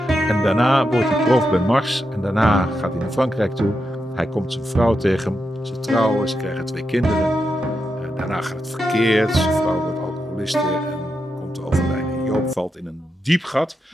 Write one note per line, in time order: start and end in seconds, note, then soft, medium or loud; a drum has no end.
0.00 12.53 C3 soft
0.09 0.92 D#4 medium
0.09 frame drum soft
0.92 1.01 F4 medium
1.01 1.10 D#4 medium
1.10 1.18 D4 medium
1.19 1.25 D#4 medium
1.26 2.41 D4 medium
2.41 4.12 C4 medium
2.41 frame drum medium
3.01 frame drum soft
3.59 frame drum soft
4.75 frame drum medium
5.88 7.04 C4 medium
7.03 8.16 D#4 medium
7.03 frame drum medium
7.63 frame drum soft
8.19 frame drum medium
8.79 9.27 F4 medium
9.28 9.35 F4 medium
9.34 10.49 D#4 medium
9.34 frame drum medium
10.54 11.74 D4 medium
11.72 12.53 C4 medium
11.72 frame drum medium
12.35 frame drum soft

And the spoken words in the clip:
En daarna wordt hij prof bij Mars. En daarna gaat hij naar Frankrijk toe. Hij komt zijn vrouw tegen. Ze trouwen, ze krijgen twee kinderen. Eh, daarna gaat het verkeerd. Zijn vrouw wordt alcoholiste en komt te overlijden. Joop valt in een diep gat.